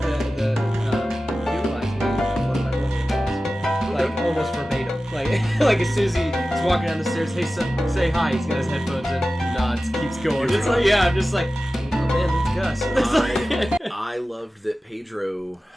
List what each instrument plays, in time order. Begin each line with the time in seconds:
Already playing: upright bass C2, grand piano B3 E4
0.02 grand piano D4 D5, high conga, high timbale
0.20 high bongo, high conga, high timbale, short guiro
0.38 upright bass A1, high conga, short guiro
0.56 grand piano G3 C#4 F4, high bongo, high conga, low conga, high timbale, long guiro
0.74 high conga, low conga, high timbale
0.92 upright bass D2, grand piano F4 C5 C#5 F5, high bongo, low bongo, high conga, low timbale, short guiro
1.10 high conga, high timbale, short guiro
1.28 grand piano E3 F3 C4, high bongo, high conga, high timbale, long guiro
1.46 grand piano A4 D5 F5 A5, high bongo, high conga
1.64 high bongo, high conga, high timbale, short guiro
1.82 upright bass G1, high bongo, low timbale, short guiro
2.00 grand piano G#3 B3 F4 G4 B4 D5 G5, low conga, low timbale, long guiro
2.18 grand piano F4 B4 D5 F5, low bongo, low conga
2.36 upright bass C2, low bongo, low conga, short guiro
2.54 low bongo, low conga, low timbale, short guiro
2.72 grand piano E3 B3 D4, cowbell, high conga, low agogo, long guiro
2.91 high conga, low agogo
3.08 grand piano G4 D5 E5 G5, cowbell, high conga, short guiro
3.26 upright bass G2, grand piano E3 B3 D4, cowbell, low agogo, short guiro
3.45 cowbell, high conga, low conga, low agogo, long guiro
3.63 grand piano B4 E5 G5 B5, high conga, low conga, low agogo
3.80 upright bass E2, cowbell, high conga, low timbale, short guiro
3.99 cowbell, high conga, low agogo, short guiro
4.17 grand piano F3 G#3 D4 G#4 E5 F5 G#5, cowbell, high conga, low agogo, long guiro
4.36 grand piano F4 B4 D5 F5, high conga
4.53 cowbell, high conga, low agogo, short guiro
4.71 upright bass B1, cowbell, high conga, low agogo, short guiro
4.89 cowbell, high conga, long guiro
5.07 high conga, low agogo
5.25 upright bass A1, cowbell, high conga, low timbale, low agogo, short guiro
5.43 cowbell, high conga, short guiro
5.60 grand piano G3 B3 C4, cowbell, high conga, low agogo, long guiro
5.80 high conga, low agogo
5.97 cowbell, high conga, short guiro
6.15 upright bass E2, grand piano E5, cowbell, high conga, low agogo, short guiro
6.33 grand piano G5, cowbell, high conga, low conga, low agogo, long guiro
6.51 grand piano G3 B3 C4 F5, high conga, low conga, low agogo
6.69 upright bass G2, grand piano G5, cowbell, high conga, low timbale, short guiro
6.87 cowbell, high conga, low agogo, short guiro
7.05 grand piano F3 A3 A#3 C4, cowbell, high conga, low agogo, long guiro
7.25 high conga
7.42 cowbell, high conga, low agogo, short guiro
7.60 upright bass C2, cowbell, high conga, low agogo, short guiro
7.77 grand piano E3 A#3 D4, cowbell, high conga, high timbale, long guiro
7.97 high conga, high timbale, low agogo
8.14 upright bass F2, cowbell, high conga, low timbale, low agogo, short guiro
8.32 cowbell, high conga, low timbale, short guiro
8.49 grand piano G3 A3 E4, cowbell, high conga, low agogo, long guiro
8.69 high conga, low agogo
8.87 cowbell, high conga, short guiro
9.04 upright bass F2, grand piano F5, cowbell, low agogo, short guiro
9.22 grand piano A5, cowbell, high conga, low conga, low agogo, long guiro
9.40 grand piano G5, high conga, low conga, low agogo
9.58 upright bass D2, grand piano A5, cowbell, high conga, low timbale, short guiro
9.76 cowbell, high conga, low agogo, short guiro
9.93 grand piano F3 C4 E4, cowbell, high conga, low agogo, long guiro
10.13 high conga
10.30 cowbell, high conga, low agogo, short guiro
10.47 upright bass G1, cowbell, high conga, low agogo, short guiro
10.65 grand piano G#3 B3 F4, cowbell, high conga, long guiro
10.84 high conga, low agogo
11.01 upright bass C2, cowbell, high conga, low timbale, low agogo, short guiro
11.20 cowbell, high conga, short guiro
11.38 cowbell, high conga, low agogo, long guiro
11.56 high conga, low agogo
11.74 cowbell, high conga, short guiro
11.91 upright bass C2, grand piano A3 D4 E4 A5, cowbell, high conga, low agogo, short guiro
12.09 grand piano C6, cowbell, high conga, low conga, low agogo, long guiro
12.28 grand piano B5, high conga, low agogo
12.45 upright bass G1, grand piano A5, cowbell, high conga, short guiro
12.63 cowbell, high conga, low agogo, short guiro
12.81 grand piano G#3 B3 F4, cowbell, high conga, low agogo, long guiro
13.01 high conga
13.17 cowbell, high conga, high timbale, low agogo, short guiro
13.35 upright bass D2, cowbell, high bongo, high conga, low agogo, short guiro
13.53 cowbell, high bongo, high conga, low timbale, long guiro
13.71 tenor saxophone F4, flute F5, low bongo, low timbale, low agogo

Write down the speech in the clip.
that the the um, he reminds me of one of my brother-in-laws. Like almost verbatim. Like like as soon as he, he's walking down the stairs, hey, so, say hi. He's got his headphones in, nods, keeps going. Keeps it's like yeah, I'm just like, oh man, that's Gus. That's I like- I loved that Pedro.